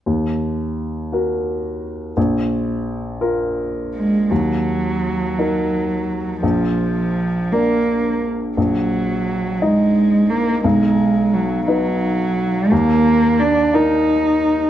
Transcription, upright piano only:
\new Staff \with { instrumentName = "Upright piano" } { \time 6/8 \key ees \minor \tempo 4. = 58 ees,4. <ges' bes'>4. | bes,,4. <f' bes'>4. | ees,4. <ees' bes'>4. | bes,,4. <d' bes'>4. |
bes,,4. <ees' ees''>4. | b,,4. <dis' b'>4. | ees,4. <ees' bes'>4. | }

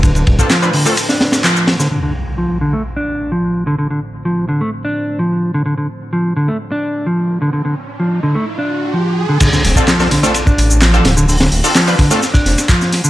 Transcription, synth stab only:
\new Staff \with { instrumentName = "Synth stab" } { \time 4/4 \key d \dorian \tempo 4 = 128 r8. <c' d' f' a'>16 r16 <c' d' f' b'>16 r16 <c' d' f' a'>16 r2 | r1 | r1 | r1 |
r1 | r8. <c' d' f' a'>16 r16 <c' d' f' a'>16 r16 <c' d' f' a'>16 r4 r16 <c' d' f' a'>16 r8 | r8. <c' d' f' a'>16 r16 <c' d' f' b'>16 r16 <c' d' f' a'>16 r2 | }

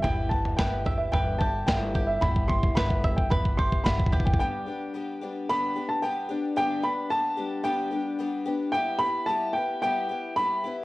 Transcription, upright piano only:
\new Staff \with { instrumentName = "Upright piano" } { \time 4/4 \key g \major \tempo 4 = 111 g''8 a''8 g''8. e''16 g''8 a''8 g''8. e''16 | b''8 c'''8 b''8. g''16 b''8 c'''8 b''8. g''16 | g''2 b''8. a''16 g''8. r16 | g''8 b''8 a''4 g''4. r8 |
g''8 b''8 a''8 g''8 g''4 b''8. r16 | }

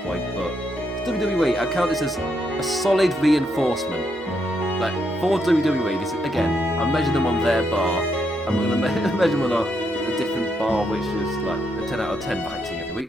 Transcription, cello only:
\new Staff \with { instrumentName = "Cello" } { \time 3/4 \key e \lydian \tempo 4 = 84 gis'4 fis'8 gis'8 fis'8 gis'8 | ais'8 gis'8 ais'4 gis'4 | fis'4 dis'8 e'8 fis'8 dis'8 | e'4 fis'8 gis'4. |
e'4 fis'8 e'8 dis'8 e'8 | fis'2 e'4 | }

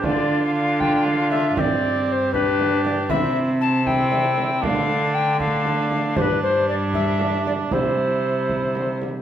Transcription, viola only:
\new Staff \with { instrumentName = "Viola" } { \time 6/8 \key c \major \tempo 4. = 78 d'2. | c'4. d'4. | c'4. c'4. | a4. a4. |
g2. | g2~ g8 r8 | }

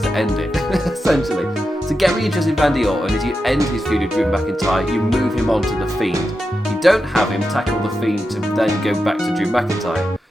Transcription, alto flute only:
\new Staff \with { instrumentName = "Alto flute" } { \time 5/4 \key gis \dorian \tempo 4 = 118 gis'4 b'4 ais'4 fis'4. r8 | r4. gis'4. b'8 ais'8 gis'4 | fis'1 r4 | r4 fis'8 dis'8 cis'8 dis'4 eis'8 gis'8 ais'8 | }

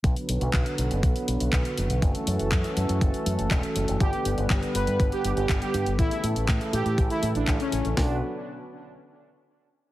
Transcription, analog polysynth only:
\new Staff \with { instrumentName = "Analog polysynth" } { \time 4/4 \key b \minor \tempo 4 = 121 r1 | r1 | g'8 r4 b'8 r16 g'8 g'8 g'8 r16 | e'8 r4 g'8 r16 e'8 d'8 cis'8 r16 |
d'8 r2. r8 | }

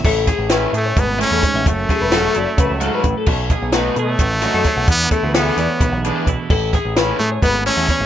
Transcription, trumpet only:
\new Staff \with { instrumentName = "Trumpet" } { \time 7/8 \key a \major \tempo 4 = 130 r4. a8 b8 cis'4 | a2. r8 | r4. a2 | b8 a8 b4. r4 |
r4. a8 b8 cis'4 | }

